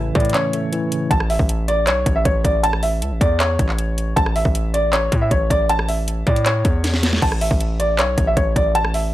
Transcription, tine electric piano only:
0.00 1.12 A2 medium
0.00 0.92 C#3 medium
0.00 0.73 E3 medium
0.00 0.16 A3 loud
0.00 0.34 C#4 medium
0.16 0.52 A3 medium
0.34 1.11 C#4 medium
0.53 1.11 A3 medium
0.73 1.11 E3 loud
0.92 1.11 C#3 medium

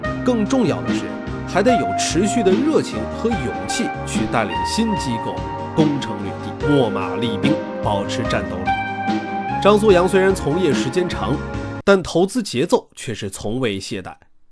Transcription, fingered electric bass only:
0.04 0.54 C2 loud
0.66 0.99 A#1 medium
1.27 1.70 C2 loud
1.69 2.02 G1 loud
2.10 2.76 A#1 medium
2.92 3.74 D#2 loud
3.94 4.27 C#2 medium
4.55 4.97 D#2 loud
4.97 5.30 A#1 medium
5.38 6.03 G1 medium
6.20 6.53 G1 medium
6.61 7.10 G#1 loud
7.22 7.55 G1 loud
7.83 8.17 G#1 loud
8.25 8.58 D#2 loud
8.66 9.50 G#2 medium
9.48 10.31 C#2 loud
10.50 10.84 F2 medium
11.12 11.45 C#2 loud
11.54 11.81 G#1 loud

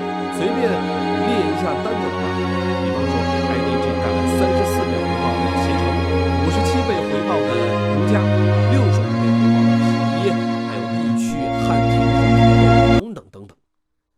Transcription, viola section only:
0.00 1.99 D#4 soft
0.00 0.49 G#4 soft
0.49 1.00 A#4 soft
1.00 1.50 G#4 soft
1.51 3.00 F#4 soft
1.99 2.98 C#4 soft
2.99 3.97 C#4 soft
2.99 3.97 G#4 soft
3.98 4.47 C4 soft
3.98 4.96 G#4 soft
4.48 4.97 C4 soft
4.96 6.97 C#4 soft
4.96 5.45 F4 soft
5.46 5.96 F4 soft
5.95 6.96 A#4 soft
6.96 7.48 D#4 soft
6.96 8.01 G#4 soft
7.48 8.01 F4 soft
8.00 9.07 D#4 soft
8.00 9.10 F#4 soft
9.09 11.08 C#4 soft
9.09 11.04 F4 soft
11.28 12.99 C#4 soft

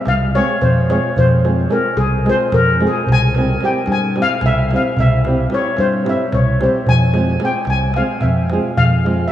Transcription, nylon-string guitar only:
0.34 0.54 G#3 medium
0.34 0.54 C4 medium
0.34 0.54 F4 medium
0.34 0.54 G#4 medium
0.90 1.09 G#3 medium
0.90 1.09 C4 medium
0.90 1.09 F4 medium
0.90 1.10 G#4 medium
1.44 1.63 G#3 medium
1.44 1.63 C4 medium
1.44 1.63 F4 medium
1.44 1.64 G#4 medium
1.70 1.89 G#3 medium
1.70 1.89 C4 medium
1.70 1.89 F4 medium
1.70 1.89 G#4 medium
2.25 2.44 G#3 medium
2.25 2.45 C4 medium
2.25 2.45 F4 medium
2.25 2.45 G#4 medium
2.80 2.99 G#3 medium
2.80 3.00 C4 medium
2.80 3.00 F4 medium
2.80 3.00 G#4 medium
3.35 3.54 G3 medium
3.35 3.54 C4 medium
3.35 3.54 E4 soft
3.35 3.55 G4 medium
3.62 3.80 G3 medium
3.62 3.80 C4 medium
3.62 3.80 E4 medium
3.62 3.81 G4 medium
4.16 4.34 G3 medium
4.16 4.35 C4 medium
4.16 4.35 E4 medium
4.16 4.35 G4 medium
4.72 4.90 G3 medium
4.72 4.91 C4 medium
4.72 4.91 E4 medium
4.72 4.91 G4 medium
5.26 5.44 G3 medium
5.26 5.44 C4 medium
5.26 5.45 E4 medium
5.26 5.45 G4 medium
5.51 5.69 G3 medium
5.51 5.69 C4 medium
5.51 5.70 E4 medium
5.51 5.70 G4 medium
6.05 6.24 G3 medium
6.05 6.24 C4 medium
6.05 6.24 E4 medium
6.05 6.24 G4 medium
6.60 6.79 G3 medium
6.60 6.79 C4 medium
6.60 6.79 E4 medium
6.60 6.80 G4 medium
7.13 7.32 G#3 medium
7.13 7.33 C4 medium
7.13 7.33 F4 soft
7.13 7.33 G#4 medium
7.39 7.58 G#3 medium
7.39 7.59 C4 medium
7.39 7.58 F4 medium
7.39 7.59 G#4 medium
7.95 8.14 G#3 medium
7.95 8.14 C4 medium
7.95 8.15 F4 medium
7.95 8.15 G#4 medium
8.52 8.70 G#3 medium
8.52 8.70 C4 medium
8.52 8.70 F4 medium
8.52 8.70 G#4 medium
9.05 9.23 G#3 medium
9.05 9.24 C4 medium
9.05 9.24 F4 medium
9.05 9.24 G#4 medium

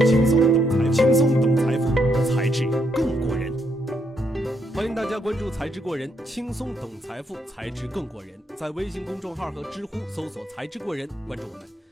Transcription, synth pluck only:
0.01 0.47 B4 loud
0.99 1.92 C5 medium
1.97 2.42 B4 loud
2.94 3.88 C5 medium
3.92 4.38 D5 loud
4.90 5.83 E5 medium
5.86 6.32 D5 loud
7.57 7.80 C5 medium

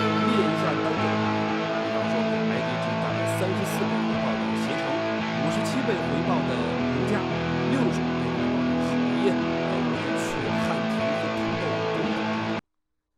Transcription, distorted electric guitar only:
0.00 0.45 A2 medium
0.00 0.19 E3 medium
0.00 0.17 A3 medium
0.18 0.96 E3 medium
0.18 0.97 A3 medium
0.96 1.47 A2 loud
0.96 1.24 E3 loud
0.96 1.22 A3 loud
1.23 1.49 E3 medium
1.23 1.48 A3 medium
1.48 2.02 A2 medium
1.48 2.03 E3 medium
1.48 2.04 A3 loud
2.02 2.54 A2 medium
2.02 2.56 E3 medium
2.02 2.56 A3 medium
2.55 3.07 A2 medium
2.55 3.09 E3 loud
2.55 3.09 A3 loud
3.08 3.59 A2 medium
3.08 3.61 E3 medium
3.08 3.61 A3 medium
3.60 4.12 A2 medium
3.60 4.14 E3 medium
3.60 4.14 A3 loud
4.13 4.65 A2 medium
4.13 4.67 E3 medium
4.13 4.67 A3 medium
4.66 5.18 A2 medium
4.66 5.20 E3 loud
4.66 5.20 A3 medium
5.19 5.70 A2 medium
5.19 5.74 E3 medium
5.19 5.72 A3 medium
5.72 6.24 E2 medium
5.72 6.25 B2 medium
5.72 6.27 E3 loud
6.25 6.77 E2 medium
6.25 6.78 B2 medium
6.25 6.79 E3 medium
6.78 7.29 E2 loud
6.78 7.30 B2 loud
6.78 7.32 E3 loud
7.31 7.82 E2 medium
7.31 7.83 B2 medium
7.31 7.84 E3 medium
7.83 8.35 E2 medium
7.83 8.36 B2 medium
7.83 8.37 E3 loud
8.36 8.87 E2 medium
8.36 8.89 B2 medium
8.36 8.90 E3 medium
8.89 9.40 E2 medium
8.89 9.40 B2 loud
8.89 9.42 E3 loud
9.41 9.92 E2 medium
9.41 9.92 B2 medium
9.41 9.94 E3 medium
9.93 10.46 A2 medium
9.93 10.47 E3 medium
9.93 10.48 A3 medium
10.46 10.97 A2 medium
10.46 10.98 E3 medium
10.46 11.00 A3 medium
10.98 11.50 A2 medium
10.98 11.51 E3 loud
10.98 11.53 A3 loud
11.51 12.02 A2 medium
11.51 12.04 E3 medium
11.51 12.05 A3 medium
12.04 12.56 A2 loud
12.04 12.57 E3 medium
12.04 12.59 A3 loud

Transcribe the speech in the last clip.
列一下单子的话，比方说给 IDG 带来三十四倍回报的携程，五十七倍回报的如家。六十五倍回报的好耶，还有易趣、汉庭和土豆网等等等等。